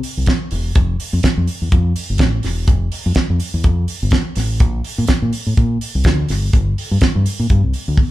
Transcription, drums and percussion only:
0.03 open hi-hat
0.26 kick, snare, closed hi-hat
0.51 open hi-hat
0.75 kick, closed hi-hat
1.00 open hi-hat
1.23 kick, snare, closed hi-hat
1.47 open hi-hat
1.72 kick, closed hi-hat
1.96 open hi-hat
2.18 kick, snare, closed hi-hat
2.43 snare, open hi-hat
2.68 kick, closed hi-hat
2.92 open hi-hat
3.15 kick, snare, closed hi-hat
3.40 open hi-hat
3.64 kick, closed hi-hat
3.88 open hi-hat
4.11 kick, snare, closed hi-hat
4.35 snare, open hi-hat
4.60 kick, closed hi-hat
4.84 open hi-hat
5.07 kick, snare, closed hi-hat
5.33 open hi-hat
5.57 kick, closed hi-hat
5.81 open hi-hat
6.04 kick, snare, closed hi-hat
6.28 snare, open hi-hat
6.53 kick, closed hi-hat
6.78 open hi-hat
7.01 kick, snare, closed hi-hat
7.26 open hi-hat
7.50 kick, closed hi-hat
7.73 open hi-hat
7.98 kick, high tom

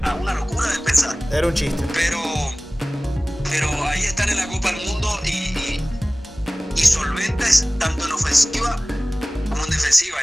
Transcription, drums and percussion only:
0.06 snare, clap, ride
0.30 ride
0.52 kick, ride
0.65 snare
0.75 ride
0.88 kick
0.98 snare, clap, ride
1.10 snare
1.21 ride
1.33 kick
1.44 ride
1.67 snare, ride
1.73 snare, ride
1.79 snare, ride
1.84 snare, ride
1.89 snare, clap, ride
2.02 snare
2.13 ride
2.25 snare, ride
2.35 kick, ride
2.58 ride
2.81 snare, clap, ride
2.94 snare
3.04 ride
3.17 kick
3.27 ride
3.50 ride
3.62 kick
3.73 snare, clap, ride
3.96 ride
4.19 kick, ride
4.31 snare
4.42 ride
4.54 kick
4.64 snare, clap, ride
4.77 snare
4.87 ride
5.00 kick
5.10 ride
5.33 ride
5.56 snare, clap, ride
5.68 snare
5.79 ride
6.02 kick, ride
6.25 ride
6.47 snare, clap, ride
6.60 snare
6.71 ride
6.83 kick
6.94 ride
7.17 ride
7.29 kick
7.39 snare, clap, ride
7.63 ride
7.85 kick, ride
7.98 snare
8.08 ride
8.21 kick
8.31 snare, clap, ride
8.44 snare
8.54 snare, ride
8.77 ride
8.89 snare, ride
9.12 ride
9.23 snare, clap, ride
9.35 snare
9.46 ride
9.69 kick, ride

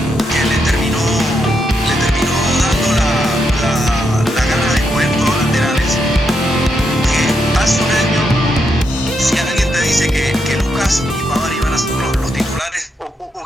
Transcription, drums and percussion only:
0.19 snare, open hi-hat
0.44 snare
0.56 floor tom
0.69 kick, open hi-hat
1.20 snare, open hi-hat
1.71 kick, open hi-hat
2.09 kick
2.22 snare, open hi-hat
2.60 kick
2.72 kick, open hi-hat
2.98 kick
3.24 snare, open hi-hat
3.49 kick
3.76 open hi-hat
3.88 kick
4.27 snare, open hi-hat
4.39 kick
4.77 kick, open hi-hat
5.27 snare, open hi-hat
5.77 kick, open hi-hat
6.16 kick
6.29 snare, open hi-hat
6.66 kick
6.79 kick, open hi-hat
7.04 kick
7.17 snare
7.29 snare, open hi-hat
7.55 kick
7.80 snare
7.93 snare
8.18 high tom
8.30 mid tom
8.56 floor tom
8.68 floor tom
8.81 kick, crash
9.07 open hi-hat
9.32 snare, open hi-hat
9.58 kick, open hi-hat
9.84 open hi-hat
10.09 kick, open hi-hat
10.34 snare, open hi-hat
10.60 kick, open hi-hat
10.73 snare
10.84 kick, open hi-hat
11.10 open hi-hat
11.36 snare, open hi-hat
11.62 kick, open hi-hat
11.87 open hi-hat
12.14 kick, open hi-hat
12.40 snare, open hi-hat

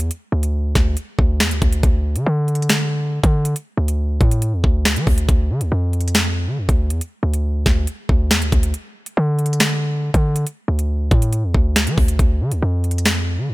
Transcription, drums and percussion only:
0.11 closed hi-hat
0.43 closed hi-hat
0.75 kick, snare, closed hi-hat
0.97 closed hi-hat
1.19 kick
1.40 snare, closed hi-hat
1.51 closed hi-hat
1.62 kick, closed hi-hat
1.73 closed hi-hat
1.83 kick, closed hi-hat
2.16 closed hi-hat
2.48 closed hi-hat
2.55 closed hi-hat
2.62 closed hi-hat
2.69 snare, closed hi-hat
3.23 kick, closed hi-hat
3.45 closed hi-hat
3.56 closed hi-hat
3.88 closed hi-hat
4.21 kick, closed hi-hat
4.31 closed hi-hat
4.42 closed hi-hat
4.64 kick
4.85 snare, closed hi-hat
4.96 closed hi-hat
5.07 kick, open hi-hat
5.18 closed hi-hat
5.29 kick, closed hi-hat
5.61 closed hi-hat
5.93 closed hi-hat
6.01 closed hi-hat
6.08 closed hi-hat
6.15 snare, closed hi-hat
6.69 kick, closed hi-hat
6.90 closed hi-hat
7.01 closed hi-hat
7.34 closed hi-hat
7.66 kick, snare, closed hi-hat
7.87 closed hi-hat
8.09 kick
8.31 snare, closed hi-hat
8.42 closed hi-hat
8.52 kick, closed hi-hat
8.63 closed hi-hat
8.74 closed hi-hat
9.06 closed hi-hat
9.39 closed hi-hat
9.46 closed hi-hat
9.53 closed hi-hat
9.60 snare, closed hi-hat
10.14 kick, closed hi-hat
10.36 closed hi-hat
10.47 closed hi-hat
10.79 closed hi-hat
11.11 kick, closed hi-hat
11.22 closed hi-hat
11.33 closed hi-hat
11.54 kick
11.76 snare, closed hi-hat
11.87 closed hi-hat
11.98 kick, open hi-hat
12.08 closed hi-hat
12.19 kick, closed hi-hat
12.52 closed hi-hat
12.84 closed hi-hat
12.91 closed hi-hat
12.98 closed hi-hat
13.05 snare, closed hi-hat

